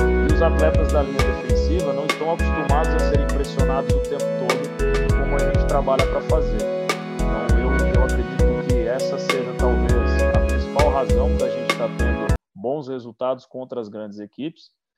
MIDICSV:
0, 0, Header, 1, 6, 480
1, 0, Start_track
1, 0, Tempo, 600000
1, 235, Time_signature, 4, 2, 24, 8
1, 9886, End_track
2, 0, Start_track
2, 0, Title_t, "Marimba"
2, 0, Program_c, 0, 12
2, 0, Note_on_c, 0, 66, 86
2, 92, Note_off_c, 0, 66, 0
2, 475, Note_on_c, 0, 73, 85
2, 572, Note_off_c, 0, 73, 0
2, 955, Note_on_c, 0, 71, 83
2, 1052, Note_off_c, 0, 71, 0
2, 1195, Note_on_c, 0, 71, 100
2, 1292, Note_off_c, 0, 71, 0
2, 1435, Note_on_c, 0, 73, 78
2, 1532, Note_off_c, 0, 73, 0
2, 2396, Note_on_c, 0, 73, 72
2, 2493, Note_off_c, 0, 73, 0
2, 2873, Note_on_c, 0, 71, 87
2, 2971, Note_off_c, 0, 71, 0
2, 3114, Note_on_c, 0, 71, 86
2, 3211, Note_off_c, 0, 71, 0
2, 3355, Note_on_c, 0, 73, 83
2, 3453, Note_off_c, 0, 73, 0
2, 3595, Note_on_c, 0, 71, 76
2, 3693, Note_off_c, 0, 71, 0
2, 3835, Note_on_c, 0, 68, 84
2, 3933, Note_off_c, 0, 68, 0
2, 4315, Note_on_c, 0, 73, 84
2, 4412, Note_off_c, 0, 73, 0
2, 4794, Note_on_c, 0, 71, 83
2, 4892, Note_off_c, 0, 71, 0
2, 5035, Note_on_c, 0, 71, 99
2, 5132, Note_off_c, 0, 71, 0
2, 5276, Note_on_c, 0, 73, 81
2, 5373, Note_off_c, 0, 73, 0
2, 6235, Note_on_c, 0, 73, 72
2, 6332, Note_off_c, 0, 73, 0
2, 6715, Note_on_c, 0, 71, 86
2, 6812, Note_off_c, 0, 71, 0
2, 6953, Note_on_c, 0, 71, 87
2, 7051, Note_off_c, 0, 71, 0
2, 7195, Note_on_c, 0, 73, 84
2, 7292, Note_off_c, 0, 73, 0
2, 7435, Note_on_c, 0, 71, 75
2, 7532, Note_off_c, 0, 71, 0
2, 7675, Note_on_c, 0, 66, 88
2, 7772, Note_off_c, 0, 66, 0
2, 8155, Note_on_c, 0, 73, 87
2, 8253, Note_off_c, 0, 73, 0
2, 8635, Note_on_c, 0, 71, 86
2, 8732, Note_off_c, 0, 71, 0
2, 8875, Note_on_c, 0, 71, 101
2, 8973, Note_off_c, 0, 71, 0
2, 9116, Note_on_c, 0, 73, 83
2, 9213, Note_off_c, 0, 73, 0
2, 9886, End_track
3, 0, Start_track
3, 0, Title_t, "Tonewheel organ"
3, 0, Program_c, 1, 16
3, 0, Note_on_c, 1, 51, 81
3, 0, Note_on_c, 1, 59, 71
3, 0, Note_on_c, 1, 66, 90
3, 214, Note_off_c, 1, 51, 0
3, 215, Note_off_c, 1, 59, 0
3, 217, Note_off_c, 1, 66, 0
3, 233, Note_on_c, 1, 52, 99
3, 235, Note_on_c, 1, 61, 85
3, 238, Note_on_c, 1, 68, 107
3, 565, Note_off_c, 1, 52, 0
3, 566, Note_off_c, 1, 61, 0
3, 567, Note_off_c, 1, 68, 0
3, 592, Note_on_c, 1, 52, 76
3, 594, Note_on_c, 1, 61, 70
3, 597, Note_on_c, 1, 68, 85
3, 764, Note_off_c, 1, 52, 0
3, 765, Note_off_c, 1, 61, 0
3, 767, Note_off_c, 1, 68, 0
3, 952, Note_on_c, 1, 52, 82
3, 954, Note_on_c, 1, 61, 77
3, 957, Note_on_c, 1, 68, 93
3, 1124, Note_off_c, 1, 52, 0
3, 1125, Note_off_c, 1, 61, 0
3, 1127, Note_off_c, 1, 68, 0
3, 1912, Note_on_c, 1, 52, 81
3, 1915, Note_on_c, 1, 61, 71
3, 1917, Note_on_c, 1, 68, 90
3, 2134, Note_off_c, 1, 52, 0
3, 2135, Note_off_c, 1, 61, 0
3, 2137, Note_off_c, 1, 68, 0
3, 2152, Note_on_c, 1, 52, 94
3, 2155, Note_on_c, 1, 59, 86
3, 2157, Note_on_c, 1, 69, 107
3, 2485, Note_off_c, 1, 52, 0
3, 2486, Note_off_c, 1, 59, 0
3, 2487, Note_off_c, 1, 69, 0
3, 2512, Note_on_c, 1, 52, 75
3, 2515, Note_on_c, 1, 59, 70
3, 2517, Note_on_c, 1, 69, 88
3, 2684, Note_off_c, 1, 52, 0
3, 2686, Note_off_c, 1, 59, 0
3, 2687, Note_off_c, 1, 69, 0
3, 2872, Note_on_c, 1, 52, 81
3, 2874, Note_on_c, 1, 59, 74
3, 2877, Note_on_c, 1, 69, 88
3, 3044, Note_off_c, 1, 52, 0
3, 3046, Note_off_c, 1, 59, 0
3, 3047, Note_off_c, 1, 69, 0
3, 3832, Note_on_c, 1, 52, 80
3, 3834, Note_on_c, 1, 59, 73
3, 3836, Note_on_c, 1, 69, 86
3, 4054, Note_off_c, 1, 52, 0
3, 4055, Note_off_c, 1, 59, 0
3, 4056, Note_off_c, 1, 69, 0
3, 4071, Note_on_c, 1, 52, 95
3, 4073, Note_on_c, 1, 56, 89
3, 4076, Note_on_c, 1, 66, 104
3, 4404, Note_off_c, 1, 52, 0
3, 4405, Note_off_c, 1, 56, 0
3, 4407, Note_off_c, 1, 66, 0
3, 4431, Note_on_c, 1, 52, 77
3, 4434, Note_on_c, 1, 56, 70
3, 4436, Note_on_c, 1, 66, 86
3, 4604, Note_off_c, 1, 52, 0
3, 4605, Note_off_c, 1, 56, 0
3, 4606, Note_off_c, 1, 66, 0
3, 4792, Note_on_c, 1, 52, 79
3, 4794, Note_on_c, 1, 56, 74
3, 4797, Note_on_c, 1, 66, 86
3, 4964, Note_off_c, 1, 52, 0
3, 4966, Note_off_c, 1, 56, 0
3, 4967, Note_off_c, 1, 66, 0
3, 5752, Note_on_c, 1, 52, 80
3, 5755, Note_on_c, 1, 56, 76
3, 5757, Note_on_c, 1, 66, 88
3, 5974, Note_off_c, 1, 52, 0
3, 5976, Note_off_c, 1, 56, 0
3, 5977, Note_off_c, 1, 66, 0
3, 5992, Note_on_c, 1, 51, 97
3, 5994, Note_on_c, 1, 59, 91
3, 5996, Note_on_c, 1, 66, 107
3, 6325, Note_off_c, 1, 51, 0
3, 6326, Note_off_c, 1, 59, 0
3, 6327, Note_off_c, 1, 66, 0
3, 6352, Note_on_c, 1, 51, 74
3, 6355, Note_on_c, 1, 59, 71
3, 6357, Note_on_c, 1, 66, 84
3, 6524, Note_off_c, 1, 51, 0
3, 6526, Note_off_c, 1, 59, 0
3, 6527, Note_off_c, 1, 66, 0
3, 6712, Note_on_c, 1, 51, 84
3, 6715, Note_on_c, 1, 59, 76
3, 6717, Note_on_c, 1, 66, 93
3, 6884, Note_off_c, 1, 51, 0
3, 6886, Note_off_c, 1, 59, 0
3, 6887, Note_off_c, 1, 66, 0
3, 7672, Note_on_c, 1, 51, 78
3, 7675, Note_on_c, 1, 59, 74
3, 7677, Note_on_c, 1, 66, 83
3, 7894, Note_off_c, 1, 51, 0
3, 7896, Note_off_c, 1, 59, 0
3, 7897, Note_off_c, 1, 66, 0
3, 7912, Note_on_c, 1, 52, 92
3, 7914, Note_on_c, 1, 61, 89
3, 7917, Note_on_c, 1, 68, 108
3, 8245, Note_off_c, 1, 52, 0
3, 8246, Note_off_c, 1, 61, 0
3, 8247, Note_off_c, 1, 68, 0
3, 8273, Note_on_c, 1, 52, 79
3, 8275, Note_on_c, 1, 61, 69
3, 8277, Note_on_c, 1, 68, 86
3, 8445, Note_off_c, 1, 52, 0
3, 8446, Note_off_c, 1, 61, 0
3, 8447, Note_off_c, 1, 68, 0
3, 8632, Note_on_c, 1, 52, 82
3, 8634, Note_on_c, 1, 61, 75
3, 8636, Note_on_c, 1, 68, 87
3, 8804, Note_off_c, 1, 52, 0
3, 8805, Note_off_c, 1, 61, 0
3, 8807, Note_off_c, 1, 68, 0
3, 9592, Note_on_c, 1, 52, 77
3, 9595, Note_on_c, 1, 61, 72
3, 9597, Note_on_c, 1, 68, 90
3, 9814, Note_off_c, 1, 52, 0
3, 9816, Note_off_c, 1, 61, 0
3, 9817, Note_off_c, 1, 68, 0
3, 9832, Note_on_c, 1, 52, 99
3, 9835, Note_on_c, 1, 59, 88
3, 9837, Note_on_c, 1, 69, 102
3, 9886, Note_off_c, 1, 52, 0
3, 9886, Note_off_c, 1, 59, 0
3, 9886, Note_off_c, 1, 69, 0
3, 9886, End_track
4, 0, Start_track
4, 0, Title_t, "Analog synth pad"
4, 0, Program_c, 2, 89
4, 0, Note_on_c, 2, 51, 85
4, 0, Note_on_c, 2, 54, 75
4, 0, Note_on_c, 2, 59, 76
4, 0, Note_on_c, 2, 66, 96
4, 203, Note_off_c, 2, 66, 0
4, 216, Note_off_c, 2, 51, 0
4, 216, Note_off_c, 2, 54, 0
4, 216, Note_off_c, 2, 59, 0
4, 233, Note_on_c, 2, 68, 91
4, 234, Note_on_c, 2, 52, 87
4, 234, Note_on_c, 2, 56, 76
4, 234, Note_on_c, 2, 61, 75
4, 2135, Note_off_c, 2, 56, 0
4, 2135, Note_off_c, 2, 61, 0
4, 2135, Note_off_c, 2, 68, 0
4, 2154, Note_on_c, 2, 57, 75
4, 2154, Note_on_c, 2, 59, 73
4, 2155, Note_on_c, 2, 69, 94
4, 4055, Note_off_c, 2, 57, 0
4, 4056, Note_off_c, 2, 69, 0
4, 4073, Note_on_c, 2, 56, 74
4, 4073, Note_on_c, 2, 66, 93
4, 5962, Note_off_c, 2, 52, 0
4, 5975, Note_off_c, 2, 56, 0
4, 5993, Note_on_c, 2, 51, 83
4, 5994, Note_on_c, 2, 54, 77
4, 7882, Note_off_c, 2, 66, 0
4, 7883, Note_off_c, 2, 59, 0
4, 7895, Note_off_c, 2, 51, 0
4, 7895, Note_off_c, 2, 54, 0
4, 7914, Note_on_c, 2, 52, 81
4, 7914, Note_on_c, 2, 56, 80
4, 7914, Note_on_c, 2, 61, 75
4, 7914, Note_on_c, 2, 68, 97
4, 9815, Note_off_c, 2, 56, 0
4, 9815, Note_off_c, 2, 61, 0
4, 9815, Note_off_c, 2, 68, 0
4, 9835, Note_on_c, 2, 57, 77
4, 9835, Note_on_c, 2, 69, 90
4, 9836, Note_on_c, 2, 59, 78
4, 9886, Note_off_c, 2, 52, 0
4, 9886, Note_off_c, 2, 57, 0
4, 9886, Note_off_c, 2, 59, 0
4, 9886, Note_off_c, 2, 69, 0
4, 9886, End_track
5, 0, Start_track
5, 0, Title_t, "Analog synth bass"
5, 0, Program_c, 3, 38
5, 0, Note_on_c, 3, 35, 99
5, 207, Note_off_c, 3, 35, 0
5, 235, Note_on_c, 3, 37, 112
5, 553, Note_off_c, 3, 37, 0
5, 596, Note_on_c, 3, 37, 96
5, 807, Note_off_c, 3, 37, 0
5, 954, Note_on_c, 3, 37, 95
5, 1060, Note_off_c, 3, 37, 0
5, 1197, Note_on_c, 3, 37, 100
5, 1408, Note_off_c, 3, 37, 0
5, 1915, Note_on_c, 3, 37, 87
5, 2021, Note_off_c, 3, 37, 0
5, 2155, Note_on_c, 3, 33, 115
5, 2473, Note_off_c, 3, 33, 0
5, 2516, Note_on_c, 3, 33, 90
5, 2727, Note_off_c, 3, 33, 0
5, 2874, Note_on_c, 3, 33, 96
5, 2980, Note_off_c, 3, 33, 0
5, 3834, Note_on_c, 3, 30, 98
5, 4046, Note_off_c, 3, 30, 0
5, 4075, Note_on_c, 3, 28, 115
5, 4392, Note_off_c, 3, 28, 0
5, 4436, Note_on_c, 3, 28, 96
5, 4647, Note_off_c, 3, 28, 0
5, 4793, Note_on_c, 3, 28, 99
5, 4900, Note_off_c, 3, 28, 0
5, 5036, Note_on_c, 3, 28, 107
5, 5247, Note_off_c, 3, 28, 0
5, 5754, Note_on_c, 3, 30, 97
5, 5860, Note_off_c, 3, 30, 0
5, 5994, Note_on_c, 3, 35, 109
5, 6312, Note_off_c, 3, 35, 0
5, 6356, Note_on_c, 3, 35, 90
5, 6567, Note_off_c, 3, 35, 0
5, 6714, Note_on_c, 3, 35, 89
5, 6820, Note_off_c, 3, 35, 0
5, 7674, Note_on_c, 3, 35, 101
5, 7886, Note_off_c, 3, 35, 0
5, 7915, Note_on_c, 3, 37, 116
5, 8232, Note_off_c, 3, 37, 0
5, 8276, Note_on_c, 3, 37, 91
5, 8487, Note_off_c, 3, 37, 0
5, 8634, Note_on_c, 3, 37, 93
5, 8740, Note_off_c, 3, 37, 0
5, 8877, Note_on_c, 3, 37, 104
5, 9088, Note_off_c, 3, 37, 0
5, 9595, Note_on_c, 3, 37, 90
5, 9701, Note_off_c, 3, 37, 0
5, 9835, Note_on_c, 3, 33, 115
5, 9886, Note_off_c, 3, 33, 0
5, 9886, End_track
6, 0, Start_track
6, 0, Title_t, "Drums"
6, 235, Note_on_c, 9, 36, 108
6, 235, Note_on_c, 9, 42, 82
6, 315, Note_off_c, 9, 36, 0
6, 315, Note_off_c, 9, 42, 0
6, 474, Note_on_c, 9, 42, 78
6, 554, Note_off_c, 9, 42, 0
6, 596, Note_on_c, 9, 36, 102
6, 676, Note_off_c, 9, 36, 0
6, 715, Note_on_c, 9, 42, 85
6, 795, Note_off_c, 9, 42, 0
6, 954, Note_on_c, 9, 36, 104
6, 954, Note_on_c, 9, 38, 115
6, 955, Note_on_c, 9, 42, 70
6, 1034, Note_off_c, 9, 36, 0
6, 1034, Note_off_c, 9, 38, 0
6, 1035, Note_off_c, 9, 42, 0
6, 1196, Note_on_c, 9, 42, 74
6, 1197, Note_on_c, 9, 36, 91
6, 1276, Note_off_c, 9, 42, 0
6, 1277, Note_off_c, 9, 36, 0
6, 1436, Note_on_c, 9, 42, 78
6, 1516, Note_off_c, 9, 42, 0
6, 1676, Note_on_c, 9, 38, 112
6, 1676, Note_on_c, 9, 42, 76
6, 1756, Note_off_c, 9, 38, 0
6, 1756, Note_off_c, 9, 42, 0
6, 1914, Note_on_c, 9, 42, 65
6, 1994, Note_off_c, 9, 42, 0
6, 2155, Note_on_c, 9, 36, 107
6, 2155, Note_on_c, 9, 42, 80
6, 2235, Note_off_c, 9, 36, 0
6, 2235, Note_off_c, 9, 42, 0
6, 2275, Note_on_c, 9, 42, 59
6, 2355, Note_off_c, 9, 42, 0
6, 2394, Note_on_c, 9, 42, 77
6, 2474, Note_off_c, 9, 42, 0
6, 2516, Note_on_c, 9, 36, 103
6, 2596, Note_off_c, 9, 36, 0
6, 2634, Note_on_c, 9, 42, 80
6, 2635, Note_on_c, 9, 37, 69
6, 2714, Note_off_c, 9, 42, 0
6, 2715, Note_off_c, 9, 37, 0
6, 2755, Note_on_c, 9, 42, 61
6, 2835, Note_off_c, 9, 42, 0
6, 2874, Note_on_c, 9, 36, 100
6, 2875, Note_on_c, 9, 42, 72
6, 2954, Note_off_c, 9, 36, 0
6, 2955, Note_off_c, 9, 42, 0
6, 3117, Note_on_c, 9, 36, 94
6, 3117, Note_on_c, 9, 42, 76
6, 3197, Note_off_c, 9, 36, 0
6, 3197, Note_off_c, 9, 42, 0
6, 3236, Note_on_c, 9, 42, 49
6, 3316, Note_off_c, 9, 42, 0
6, 3357, Note_on_c, 9, 42, 78
6, 3437, Note_off_c, 9, 42, 0
6, 3596, Note_on_c, 9, 37, 88
6, 3596, Note_on_c, 9, 38, 113
6, 3596, Note_on_c, 9, 42, 76
6, 3676, Note_off_c, 9, 37, 0
6, 3676, Note_off_c, 9, 38, 0
6, 3676, Note_off_c, 9, 42, 0
6, 3714, Note_on_c, 9, 42, 65
6, 3794, Note_off_c, 9, 42, 0
6, 3834, Note_on_c, 9, 42, 65
6, 3914, Note_off_c, 9, 42, 0
6, 3955, Note_on_c, 9, 38, 60
6, 4035, Note_off_c, 9, 38, 0
6, 4075, Note_on_c, 9, 36, 109
6, 4075, Note_on_c, 9, 42, 81
6, 4155, Note_off_c, 9, 36, 0
6, 4155, Note_off_c, 9, 42, 0
6, 4313, Note_on_c, 9, 42, 79
6, 4393, Note_off_c, 9, 42, 0
6, 4436, Note_on_c, 9, 36, 106
6, 4516, Note_off_c, 9, 36, 0
6, 4554, Note_on_c, 9, 42, 88
6, 4634, Note_off_c, 9, 42, 0
6, 4793, Note_on_c, 9, 36, 97
6, 4794, Note_on_c, 9, 38, 119
6, 4795, Note_on_c, 9, 42, 69
6, 4873, Note_off_c, 9, 36, 0
6, 4874, Note_off_c, 9, 38, 0
6, 4875, Note_off_c, 9, 42, 0
6, 5036, Note_on_c, 9, 36, 92
6, 5036, Note_on_c, 9, 42, 73
6, 5116, Note_off_c, 9, 36, 0
6, 5116, Note_off_c, 9, 42, 0
6, 5276, Note_on_c, 9, 42, 76
6, 5356, Note_off_c, 9, 42, 0
6, 5515, Note_on_c, 9, 42, 78
6, 5516, Note_on_c, 9, 38, 112
6, 5595, Note_off_c, 9, 42, 0
6, 5596, Note_off_c, 9, 38, 0
6, 5754, Note_on_c, 9, 42, 66
6, 5834, Note_off_c, 9, 42, 0
6, 5994, Note_on_c, 9, 36, 105
6, 5994, Note_on_c, 9, 42, 79
6, 6074, Note_off_c, 9, 36, 0
6, 6074, Note_off_c, 9, 42, 0
6, 6233, Note_on_c, 9, 42, 77
6, 6313, Note_off_c, 9, 42, 0
6, 6356, Note_on_c, 9, 36, 108
6, 6436, Note_off_c, 9, 36, 0
6, 6474, Note_on_c, 9, 42, 83
6, 6554, Note_off_c, 9, 42, 0
6, 6713, Note_on_c, 9, 36, 98
6, 6715, Note_on_c, 9, 42, 69
6, 6793, Note_off_c, 9, 36, 0
6, 6795, Note_off_c, 9, 42, 0
6, 6956, Note_on_c, 9, 36, 93
6, 6956, Note_on_c, 9, 42, 78
6, 7036, Note_off_c, 9, 36, 0
6, 7036, Note_off_c, 9, 42, 0
6, 7196, Note_on_c, 9, 42, 79
6, 7276, Note_off_c, 9, 42, 0
6, 7436, Note_on_c, 9, 38, 115
6, 7436, Note_on_c, 9, 42, 82
6, 7516, Note_off_c, 9, 38, 0
6, 7516, Note_off_c, 9, 42, 0
6, 7674, Note_on_c, 9, 42, 66
6, 7754, Note_off_c, 9, 42, 0
6, 7914, Note_on_c, 9, 42, 78
6, 7915, Note_on_c, 9, 36, 104
6, 7994, Note_off_c, 9, 42, 0
6, 7995, Note_off_c, 9, 36, 0
6, 8153, Note_on_c, 9, 42, 79
6, 8233, Note_off_c, 9, 42, 0
6, 8276, Note_on_c, 9, 36, 102
6, 8356, Note_off_c, 9, 36, 0
6, 8394, Note_on_c, 9, 42, 83
6, 8474, Note_off_c, 9, 42, 0
6, 8634, Note_on_c, 9, 36, 104
6, 8634, Note_on_c, 9, 38, 114
6, 8635, Note_on_c, 9, 42, 74
6, 8714, Note_off_c, 9, 36, 0
6, 8714, Note_off_c, 9, 38, 0
6, 8715, Note_off_c, 9, 42, 0
6, 8876, Note_on_c, 9, 42, 76
6, 8877, Note_on_c, 9, 36, 94
6, 8956, Note_off_c, 9, 42, 0
6, 8957, Note_off_c, 9, 36, 0
6, 9116, Note_on_c, 9, 42, 77
6, 9196, Note_off_c, 9, 42, 0
6, 9356, Note_on_c, 9, 42, 74
6, 9357, Note_on_c, 9, 38, 111
6, 9436, Note_off_c, 9, 42, 0
6, 9437, Note_off_c, 9, 38, 0
6, 9594, Note_on_c, 9, 42, 64
6, 9674, Note_off_c, 9, 42, 0
6, 9835, Note_on_c, 9, 36, 109
6, 9835, Note_on_c, 9, 42, 77
6, 9886, Note_off_c, 9, 36, 0
6, 9886, Note_off_c, 9, 42, 0
6, 9886, End_track
0, 0, End_of_file